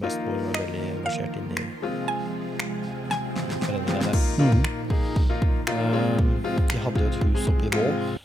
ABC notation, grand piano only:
X:1
M:4/4
L:1/16
Q:1/4=117
K:Fdor
V:1 name="Grand piano"
[B,EF]12- [B,EF]2 [A,CF]2- | [A,CF]12- [A,CF]2 [A,CF]2 | [B,EF]2 [B,EF]3 z [B,EA]2 z [B,EF]2 z [B,EF]2 [A,CF]2- | [A,CF] z [A,CF]3 z [A,CF]2 z [A,CA]2 z [A,CF]3 z |]